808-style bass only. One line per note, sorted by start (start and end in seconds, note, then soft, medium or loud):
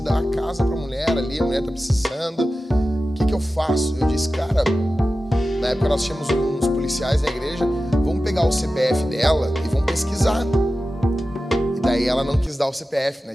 0.10 0.54 G1 loud
0.59 1.02 G1 loud
1.07 1.36 G1 medium
1.40 1.84 F1 loud
1.90 2.04 A#1 medium
2.71 3.15 D2 loud
3.20 3.63 D2 loud
3.68 3.97 D2 medium
4.01 4.45 D#2 loud
4.51 4.65 D2 medium
4.66 4.95 F2 loud
4.99 5.28 F1 medium
5.32 5.76 G1 loud
5.81 6.10 A1 medium
6.29 6.45 G1 medium
6.62 7.06 F1 loud
7.12 7.61 F1 loud
7.60 7.89 A#1 medium
7.93 8.37 D2 loud
8.42 8.71 C2 medium
8.90 9.06 D2 medium
9.23 9.67 D#2 loud
9.73 10.15 D2 medium
10.21 10.49 C2 medium
10.54 10.97 G1 loud
11.03 11.32 A1 medium
11.51 11.66 G1 loud
11.84 12.28 F1 loud
12.34 12.47 F1 medium